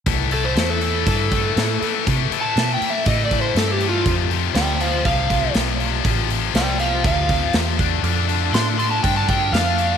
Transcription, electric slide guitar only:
\new Staff \with { instrumentName = "Electric slide guitar" } { \time 4/4 \key a \minor \tempo 4 = 120 r8 a'16 c''8 a'8. a'2 | \tuplet 3/2 { r4 a''8~ a''8 g''8 e''8 dis''8 d''8 c''8 a'8 g'8 f'8~ } | f'16 r8. <d'' g''>8 <c'' f''>8 f''4 r4 | r4 <d'' g''>8 <c'' f''>8 f''4 r4 |
r4 c'''16 r16 c'''16 a''16 g''16 a''16 g''8 f''4 | }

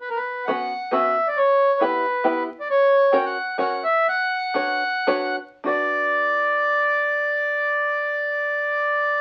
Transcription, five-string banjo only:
\new Staff \with { instrumentName = "Five-string banjo" } { \time 3/4 \key b \minor \tempo 4 = 125 r4 <b cis' fis' b'>8 r8 <b cis' fis' b'>8 r8 | r4 <b e' g' b'>8 r8 <b e' g' b'>8 r8 | r4 <cis' fis' ais' cis''>8 r8 <cis' fis' ais' cis''>8 r8 | r4 <d' fis' b' cis''>8 r8 <d' fis' b' cis''>8 r8 |
<d' fis' b' d''>2.~ | <d' fis' b' d''>2. | }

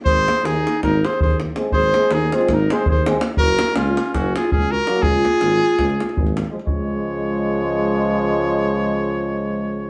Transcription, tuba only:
\new Staff \with { instrumentName = "Tuba" } { \clef bass \time 9/8 \key des \major \tempo 4. = 109 aes,,4 ees,4 aes,,4 ees,4. | aes,,4 ees,4 aes,,4 ees,4. | ges,,4 des,4 ges,,4 des,4. | des,4 aes,,4 des,4 aes,,4. |
des,1~ des,8~ | des,1~ des,8 | }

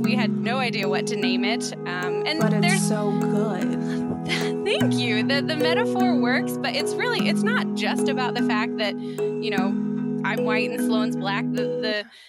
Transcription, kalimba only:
<<
  \new Staff \with { instrumentName = "Kalimba" } { \time 3/4 \key gis \minor \tempo 4 = 75 gis4 gis'8 b4 gis'8 | gis4 gis'8 b4 gis'8 | b4 b'8 b4 gis'8 | r4 gis'8 b4 gis'8 |
b4 b'8 b4 b'8 | }
  \new Staff \with { instrumentName = "Kalimba" } { \clef bass \time 3/4 \key gis \minor r2. | e2. | b,2. | gis2. |
gis2. | }
>>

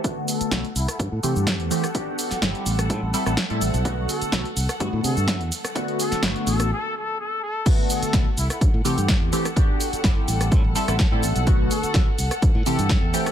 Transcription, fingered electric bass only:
\new Staff \with { instrumentName = "Fingered electric bass" } { \clef bass \time 4/4 \key c \lydian \tempo 4 = 126 r4 b,,16 r16 c,16 r16 g,16 a,16 c16 g,8 e,16 r8 | r4 g,,16 r16 a,,8 a,16 a,,16 r16 a,,16 r16 a,16 a,,16 b,,16~ | b,,8 r8 b,,16 r16 c,16 r16 g,16 a,16 c16 g,8 e,16 r8 | r4 g,,16 r16 a,,8 r2 |
r4 b,,16 r16 c,16 r16 g,16 a,16 c16 g,8 e,16 r8 | r4 g,,16 r16 a,,8 a,16 a,,16 r16 a,,16 r16 a,16 a,,16 b,,16~ | b,,8 r8 b,,16 r16 c,16 r16 g,16 a,16 c16 g,8 e,16 r8 | }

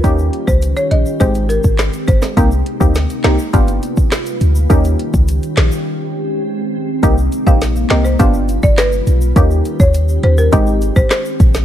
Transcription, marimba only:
\new Staff \with { instrumentName = "Marimba" } { \time 4/4 \key c \minor \tempo 4 = 103 r8. c''16 r16 des''16 ees''16 r16 c''16 r16 bes'16 r8. c''16 r16 | r1 | r1 | r8. f''16 r8 ees''16 c''16 f''16 r8 d''16 b'8. r16 |
r8. des''16 r8 c''16 bes'16 ees''16 r8 c''16 c''8. r16 | }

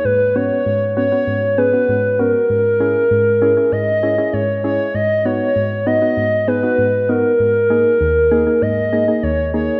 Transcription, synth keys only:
\new Staff \with { instrumentName = "Synth keys" } { \time 4/4 \key gis \minor \tempo 4 = 98 << { r8 <b cis' fis'>8 r8 <b cis' fis'>16 <b cis' fis'>8 r16 <b cis' gis'>16 <b cis' fis'>8 r16 <b cis' fis'>8 | r8 <cis' e' gis'>8 r8 <cis' e' gis'>16 <cis' e' gis'>8 r16 <cis' e' gis'>16 <cis' e' gis'>8 r16 <cis' e' gis'>8 | r8 <b dis' fis'>8 r8 <b dis' fis'>16 <b dis' fis'>8 r16 <b dis' gis'>16 <b dis' fis'>8 r16 <b dis' fis'>8 | r8 <ais dis' gis'>8 r8 <ais dis' gis'>16 <ais dis' gis'>8 r16 <ais dis' gis'>16 <ais dis' gis'>8 r16 <ais dis' gis'>8 | } \\ { gis,4 gis,4 gis,4 gis,4 | gis,4 gis,4 gis,4 gis,4 | gis,4 gis,4 gis,4 gis,4 | gis,4 dis,4 gis,4 dis,4 | } >> }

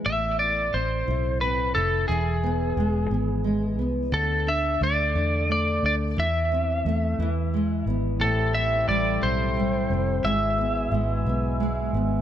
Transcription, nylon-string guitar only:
\new Staff \with { instrumentName = "Nylon-string guitar" } { \time 6/8 \key a \minor \tempo 4. = 59 a,8 e'8 c'8 e'8 c'8 e'8 | e8 b8 gis8 b8 gis8 b8 | d8 d'8 a8 d'8 a8 d'8 | e8 c'8 a8 e8 gis8 b8 |
a,8 c'8 g8 c'8 g8 c'8 | gis,8 b8 gis8 b8 gis8 b8 | }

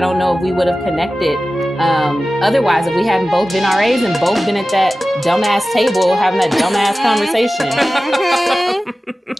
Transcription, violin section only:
\new Staff \with { instrumentName = "Violin section" } { \time 4/4 \key f \minor \tempo 4 = 139 <aes' aes''>4 <f'' f'''>4. <c'' c'''>4 <des'' des'''>8 | <c'' c'''>4 <bes' bes''>4 <aes' aes''>8 <bes' bes''>8 <bes' bes''>8 <aes' aes''>8 | <aes' aes''>4 <f'' f'''>4. <c'' c'''>4 <des'' des'''>8 | <c'' c'''>4 <bes' bes''>4 <aes' aes''>8 <bes' bes''>8 <bes' bes''>8 <aes' aes''>8 |
<aes' aes''>4 <f'' f'''>4. <c'' c'''>4 <des'' des'''>8 | }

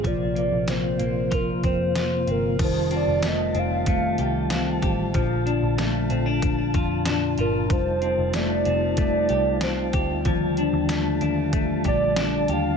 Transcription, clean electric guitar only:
\new Staff \with { instrumentName = "Clean electric guitar" } { \time 4/4 \key bes \major \tempo 4 = 94 f8 bes8 c'8 bes8 f'8 c'8 f'8 c'8 | ees8 c'8 a8 c'8 a8 g'8 c'8 g'8 | f8 d'8 a8 c'16 d'8. f'8 d'8 f'8 | r8 c'8 a8 c'8 a8 g'8 c'8 g'8 |
f8 d'8 a8 d'8 a8 g'8 d'8 g'8 | }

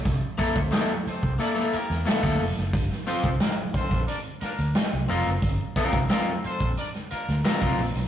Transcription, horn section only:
\new Staff \with { instrumentName = "Horn section" } { \time 4/4 \key g \dorian \tempo 4 = 89 r8. <c' g' a' c''>16 <bes e' g' bes'>16 r16 <c' g' a' c''>8 <d' bes' d''>16 r16 <bes e' g' bes'>8 r4 | r8. <c' f' a' c''>16 <bes d' f' bes'>16 r16 <c' f' a' c''>8 <d' bes' d''>16 r16 <bes d' f' bes'>8 r4 | r8. <c' f' a' c''>16 <bes d' f' bes'>16 r16 <c' f' a' c''>8 <d' bes' d''>16 r16 <bes d' f' bes'>8 r4 | }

